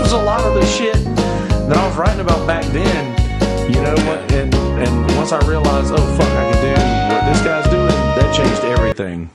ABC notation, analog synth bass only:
X:1
M:4/4
L:1/16
Q:"Swing" 1/4=107
K:Abmix
V:1 name="Analog synth bass" clef=bass
A,,,2 B,,,3 z C,, A,,,3 A,,,4 F,,,2 | G,,,2 A,,,3 z B,,, A,,,3 A,,,3 z G,,, C,, | D,,2 E,,3 z F,, D,,3 D,,4 =G,,,2 | A,,,2 z A,,,2 z C,, D,,3 A,,,3 z G,,, =G,,, |]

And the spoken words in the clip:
was a lot of the shit that I was writing about back then. You know what? Yeah. And and once I realized, oh fuck, I can do what this guy's doing. That changed everything.